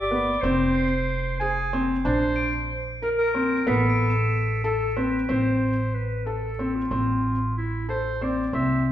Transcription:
0.00 0.40 G1 medium
0.00 0.42 D5 medium
0.00 0.28 D7 soft
0.00 0.47 G7 soft
0.00 0.65 A7 soft
0.11 0.33 B3 medium
0.41 2.02 F1 medium
0.41 0.87 C4 medium
0.41 1.39 C5 medium
0.75 1.58 C7 soft
1.40 1.63 G#4 medium
1.40 1.85 G#5 loud
1.73 1.95 C4 medium
2.05 3.64 A#1 medium
2.05 2.49 D4 medium
2.05 2.71 C5 loud
2.36 3.19 D7 medium
3.02 3.09 A#4 medium
3.02 3.24 A#4 medium
3.18 3.68 A#4 medium
3.34 3.56 C4 medium
3.67 5.26 A1 medium
3.67 4.10 B3 medium
3.67 4.64 A4 medium
3.67 4.50 B6 medium
3.89 4.69 D7 soft
4.10 4.87 E7 soft
4.64 4.86 A4 medium
4.64 4.98 A4 medium
4.96 5.18 C4 medium
4.96 5.30 B4 medium
5.29 6.88 A1 medium
5.29 5.72 C4 medium
5.29 5.95 C5 medium
5.94 6.28 B4 medium
6.26 6.77 A4 medium
6.26 6.48 A4 medium
6.59 6.81 C4 medium
6.75 7.56 F4 medium
6.91 8.50 A1 medium
6.91 7.35 C4 medium
7.57 7.87 E4 medium
7.89 8.10 A4 medium
7.89 8.24 C5 medium
8.21 8.43 C4 medium
8.21 8.54 D5 medium
8.53 8.92 C2 medium
8.53 8.92 C4 medium
8.53 8.89 E5 medium

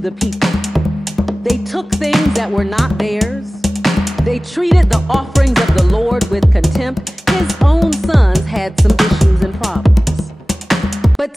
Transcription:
0.21 closed hi-hat medium
0.21 high conga medium
0.33 closed hi-hat soft
0.42 snare loud
0.54 high conga medium
0.64 closed hi-hat medium
0.75 kick loud
0.75 low conga medium
0.85 high conga medium
1.07 closed hi-hat medium
1.18 high conga loud
1.28 kick loud
1.50 closed hi-hat medium
1.50 high conga medium
1.92 kick medium
1.92 closed hi-hat medium
1.92 high conga medium
2.04 closed hi-hat soft
2.14 snare loud
2.26 high conga loud
2.35 kick loud
2.35 closed hi-hat medium
2.57 high conga medium
2.78 closed hi-hat medium
2.78 low conga loud
2.90 high conga medium
3.00 kick loud
3.21 closed hi-hat medium
3.21 high conga loud
3.64 closed hi-hat medium
3.64 high conga medium
3.75 closed hi-hat soft
3.85 snare loud
3.97 high conga loud
4.07 closed hi-hat medium
4.18 kick loud
4.18 low conga medium
4.71 kick loud
4.83 muted conga medium
4.93 closed hi-hat medium
4.93 low conga loud
5.14 muted conga medium
5.35 kick medium
5.35 closed hi-hat medium
5.35 muted conga medium
5.47 closed hi-hat soft
5.57 snare loud
5.57 clap medium
5.68 muted conga medium
5.68 high conga medium
5.68 low conga loud
5.78 kick loud
5.78 closed hi-hat medium
5.78 low conga medium
5.90 muted conga medium
6.11 high conga medium
6.21 closed hi-hat medium
6.21 muted conga medium
6.32 high conga medium
6.43 kick loud
6.43 muted conga soft
6.64 closed hi-hat medium
6.64 low conga loud
6.75 muted conga medium
6.97 muted conga soft
7.07 closed hi-hat medium
7.18 closed hi-hat soft
7.28 snare loud
7.28 clap medium
7.28 muted conga medium
7.40 high conga loud
7.49 closed hi-hat medium
7.49 muted conga medium
7.61 kick loud
7.82 muted conga medium
7.82 high conga medium
7.93 closed hi-hat medium
8.04 muted conga medium
8.04 high conga medium
8.14 kick loud
8.35 closed hi-hat medium
8.35 muted conga medium
8.35 low conga loud
8.56 muted conga medium
8.78 kick medium
8.78 closed hi-hat medium
8.90 closed hi-hat soft
8.90 muted conga medium
9.00 snare loud
9.00 clap medium
9.11 muted conga medium
9.11 high conga medium
9.11 low conga loud
9.21 kick loud
9.21 closed hi-hat medium
9.21 low conga medium
9.42 muted conga medium
9.54 high conga medium
9.63 closed hi-hat medium
9.63 muted conga medium
9.75 high conga medium
9.85 kick loud
9.97 muted conga medium
10.07 closed hi-hat medium
10.07 low conga medium
10.19 muted conga soft
10.49 closed hi-hat medium
10.49 muted conga medium
10.61 closed hi-hat soft
10.71 snare loud
10.71 clap medium
10.71 muted conga medium
10.83 high conga medium
10.93 closed hi-hat medium
11.04 kick loud
11.04 muted conga medium

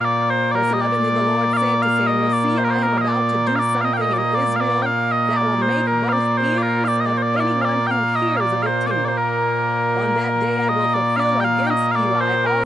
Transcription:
0.00 12.64 A#2 medium
0.00 12.64 A#3 medium
0.00 0.05 F5 loud
0.05 0.30 D5 loud
0.30 0.52 C5 loud
0.52 0.73 A#4 medium
0.52 0.55 D5 medium
0.73 0.81 D#5 medium
0.81 1.53 D5 loud
1.53 1.82 D5 loud
1.53 1.57 F5 loud
1.82 2.07 F5 loud
2.07 2.33 D#5 loud
2.33 2.58 D5 loud
2.58 2.64 C5 medium
2.64 2.70 A#4 medium
2.70 2.83 C5 medium
2.83 2.98 A#4 medium
2.98 3.08 D#5 medium
2.98 3.01 F5 medium
3.08 3.47 D5 loud
3.47 3.56 C5 medium
3.56 3.81 D5 medium
3.56 3.59 F5 medium
3.81 3.93 D#5 medium
3.81 3.85 F5 medium
3.93 4.01 F5 medium
3.93 3.97 G5 medium
4.01 4.13 D#5 loud
4.13 4.18 D5 medium
4.18 4.35 D#5 loud
4.35 4.56 D5 medium
4.56 4.60 F5 loud
4.60 4.82 D5 loud
4.82 5.12 F5 loud
4.82 4.86 G5 loud
5.12 5.37 D#5 medium
5.37 5.62 D5 loud
5.62 5.87 C5 medium
5.87 6.09 A#4 medium
6.09 6.37 D5 loud
6.09 6.12 F5 loud
6.37 6.58 C5 loud
6.58 6.63 D5 medium
6.63 6.84 A#4 medium
6.84 7.00 D5 loud
6.84 6.88 F5 loud
7.00 7.06 D#5 medium
7.06 7.18 D5 loud
7.18 7.22 C5 medium
7.22 7.36 D5 medium
7.36 7.61 D5 medium
7.36 7.40 F5 medium
7.61 7.87 D5 loud
7.61 7.65 F5 loud
7.87 8.16 F5 loud
7.87 7.91 G5 loud
8.16 8.37 D#5 loud
8.37 8.62 D5 loud
8.37 8.40 F5 loud
8.62 8.87 C5 medium
8.62 8.66 F5 medium
8.87 8.91 D5 medium
8.91 9.05 C5 medium
9.05 9.17 C5 medium
9.05 9.08 D5 medium
9.17 10.69 A#4 medium
10.69 10.94 D#5 loud
10.94 11.16 D5 loud
11.16 11.40 D5 loud
11.16 11.20 F5 loud
11.40 11.67 F5 loud
11.40 11.44 G5 loud
11.67 11.91 D#5 loud
11.67 11.70 G5 loud
11.91 11.95 F5 medium
11.95 12.21 D5 medium
12.21 12.46 C5 loud
12.46 12.64 A#4 loud

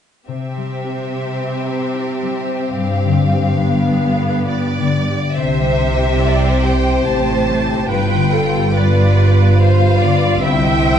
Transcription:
0.27 2.80 C3 soft
0.27 2.73 C3 soft
0.27 3.55 C4 soft
0.27 5.12 G4 soft
0.27 2.73 E5 soft
0.57 2.21 G3 soft
0.84 2.48 G4 soft
1.13 1.66 C5 soft
1.40 1.87 B4 soft
1.67 2.80 C5 soft
1.94 2.80 E4 soft
2.22 5.58 G3 soft
2.49 3.31 G4 soft
2.76 5.12 G2 soft
2.76 5.40 G2 soft
2.76 4.43 F5 medium
3.05 4.77 D3 soft
3.32 5.08 G4 soft
3.60 5.16 B3 soft
3.60 4.17 B4 soft
3.89 4.38 A4 soft
4.18 5.40 B4 soft
4.47 5.39 F4 soft
4.47 5.32 D5 medium
4.78 5.40 D3 soft
5.09 6.01 G4 soft
5.35 7.03 C2 soft
5.35 7.02 C3 soft
5.35 7.93 C3 soft
5.35 7.84 C4 soft
5.35 7.85 G4 soft
5.35 7.86 G4 soft
5.35 6.17 C5 soft
5.35 7.86 C5 soft
5.35 6.63 E5 medium
5.60 7.48 G3 soft
5.81 7.70 E4 soft
6.02 7.28 G4 soft
6.22 6.65 C5 soft
6.22 6.64 D5 soft
6.45 6.86 E5 soft
6.64 7.89 C5 soft
6.64 7.07 C5 soft
6.64 7.06 G5 medium
6.87 7.93 E5 soft
7.08 7.90 A1 soft
7.08 7.90 A2 soft
7.08 7.93 C5 soft
7.08 7.90 A5 medium
7.30 8.54 G4 soft
7.50 10.64 G3 soft
7.71 7.94 E4 soft
7.89 10.38 G1 soft
7.89 10.38 G2 soft
7.89 10.46 G2 soft
7.89 10.38 B3 medium
7.89 8.72 F4 soft
7.89 10.38 F4 soft
7.89 8.30 B4 soft
7.89 8.71 B4 soft
7.89 8.72 G5 medium
8.13 10.01 D3 soft
8.31 10.22 F4 soft
8.31 8.73 A4 soft
8.55 9.81 G4 soft
8.73 9.57 F4 soft
8.73 9.56 B4 soft
8.73 9.57 B4 soft
8.73 9.18 B4 soft
8.73 9.59 D5 medium
8.97 9.39 F5 soft
9.19 9.60 B4 soft
9.41 10.46 F5 soft
9.57 10.40 F4 medium
9.57 10.41 B4 soft
9.57 10.46 B4 soft
9.57 10.00 C5 soft
9.57 10.42 F5 medium
9.82 10.98 G4 soft
10.00 10.46 D3 soft
10.00 10.41 D5 medium
10.24 10.46 F4 soft
10.42 10.98 C2 soft
10.42 10.98 C2 medium
10.42 10.98 C3 soft
10.42 10.98 C4 medium
10.42 10.98 E4 medium
10.42 10.98 E4 soft
10.42 10.98 C5 medium
10.42 10.98 E5 medium
10.42 10.98 G5 medium
10.65 10.98 G3 soft
10.85 10.98 E4 soft

